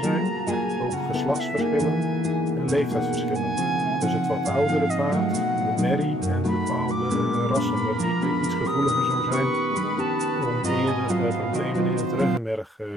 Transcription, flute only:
0.00 0.50 A#5 medium
0.49 0.95 G#5 medium
0.94 1.41 F#5 medium
1.40 1.63 E5 medium
1.62 2.48 G#5 medium
2.93 3.37 F#5 medium
3.36 4.04 G#5 loud
4.02 4.47 F#5 medium
4.45 4.92 F5 loud
4.90 5.14 D#5 medium
5.13 6.01 F#5 medium
6.47 6.92 B5 medium
6.91 7.58 D6 medium
7.57 8.00 B5 medium
8.02 8.25 A#5 medium
8.23 8.69 B5 medium
8.67 9.32 D#6 loud
9.32 9.79 C#6 medium
9.77 10.01 B5 medium
10.00 10.44 A5 medium
10.43 10.65 B5 medium
10.66 10.89 A#5 medium
10.88 11.12 G#5 medium
11.10 11.57 F5 medium
11.56 11.99 D#5 medium
12.21 12.37 F5 medium

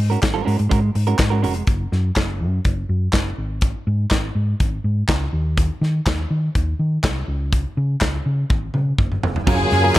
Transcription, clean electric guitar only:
0.10 0.20 G#3 soft
0.10 0.21 C#4 soft
0.10 0.21 F#4 soft
0.10 0.22 A#4 soft
0.21 muted clean electric guitar stroke soft
0.34 0.43 G#3 medium
0.34 0.44 C#4 medium
0.34 0.45 F#4 medium
0.34 0.45 A#4 medium
0.45 0.61 G#3 medium
0.45 0.59 C#4 medium
0.45 0.58 F#4 medium
0.45 0.58 A#4 medium
0.59 muted clean electric guitar stroke medium
0.69 0.90 G#3 medium
0.69 0.82 C#4 medium
0.69 0.82 F#4 medium
0.69 0.81 A#4 medium
0.82 muted clean electric guitar stroke soft
0.94 muted clean electric guitar stroke soft
1.07 1.17 G#3 medium
1.07 1.18 C#4 medium
1.07 1.18 F#4 medium
1.07 1.19 A#4 medium
1.30 1.41 G#3 soft
1.30 1.42 C#4 medium
1.30 1.43 F#4 medium
1.30 1.43 A#4 medium
1.42 1.63 G#3 medium
1.42 1.56 C#4 medium
1.42 1.56 F#4 medium
1.42 1.55 A#4 medium
1.56 muted clean electric guitar stroke medium
9.47 9.67 F#3 loud
9.47 9.60 C#4 medium
9.47 9.60 F4 medium
9.47 9.59 A#4 medium
9.60 muted clean electric guitar stroke soft
9.72 muted clean electric guitar stroke soft
9.84 9.98 F#3 soft
9.84 9.98 C#4 medium
9.84 9.98 F4 medium
9.84 9.98 A#4 medium

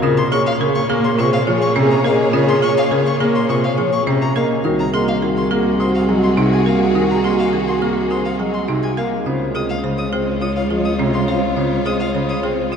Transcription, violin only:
0.17 0.28 C6 medium
0.32 0.42 C#6 medium
0.46 0.57 F5 loud
0.75 0.86 C#6 medium
1.04 1.15 C6 medium
1.19 1.29 C#6 medium
1.33 1.44 F5 loud
1.62 1.72 C#6 medium
1.91 2.01 A#5 medium
2.05 2.16 F5 medium
2.48 2.59 C6 medium
2.62 2.73 C#6 loud
2.77 2.88 F5 medium
3.06 3.17 C#6 medium
3.35 3.46 C6 medium
3.49 3.60 C#6 medium
3.64 3.74 F5 medium
3.92 4.03 C#6 medium
4.21 4.32 A#5 medium
4.36 4.46 F5 medium
4.79 4.90 A#5 medium
4.93 5.04 C6 medium
5.08 5.19 F5 medium
5.37 5.47 C6 medium
5.80 5.91 C6 medium
5.94 6.05 F5 medium
6.23 6.34 C6 medium
6.52 6.63 G#5 medium
6.67 6.77 F5 medium
7.10 7.21 A#5 medium
7.24 7.35 C6 medium
7.39 7.50 F5 medium
7.68 7.78 C6 medium
8.11 8.21 C6 medium
8.25 8.36 F5 medium
8.54 8.65 C6 medium
8.83 8.93 G#5 medium
8.97 9.08 F5 medium
9.55 9.65 D#6 medium
9.69 9.80 F5 medium
9.98 10.09 D#6 medium
10.41 10.52 D#6 medium
10.56 10.67 F5 medium
10.85 10.96 D#6 medium
11.14 11.24 C6 medium
11.28 11.39 F5 medium
11.86 11.96 D#6 medium
12.00 12.11 F5 medium
12.29 12.40 D#6 medium
12.72 12.77 D#6 medium

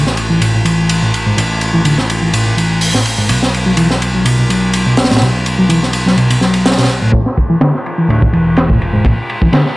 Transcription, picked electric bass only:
0.00 1.35 A1 medium
1.37 3.27 A1 medium
3.30 5.19 B1 medium
5.21 7.11 B1 medium
7.13 7.22 A1 medium
8.09 8.25 D2 medium
8.33 8.99 E1 medium
9.05 9.13 A1 medium

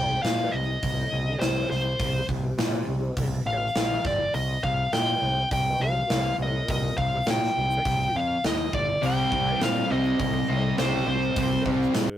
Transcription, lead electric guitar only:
0.00 0.22 G5 loud
0.22 0.53 F5 loud
0.51 1.40 D#5 medium
1.40 1.68 C5 medium
1.71 2.25 C5 medium
3.47 4.06 F5 loud
4.06 4.34 D5 medium
4.35 4.63 D#5 loud
4.64 4.91 F5 loud
4.93 5.47 G5 loud
5.53 5.82 G5 medium
5.81 6.35 F5 medium
6.42 6.68 D#5 medium
6.71 6.97 D#5 loud
6.98 7.28 F5 loud
7.30 8.19 G5 loud
8.16 8.43 F5 medium
8.47 8.74 D#5 medium
8.74 9.04 D5 medium
9.06 9.64 G5 loud
9.63 9.89 F5 loud
9.92 10.75 D#5 medium
10.79 11.06 C5 medium
11.08 11.62 C5 medium

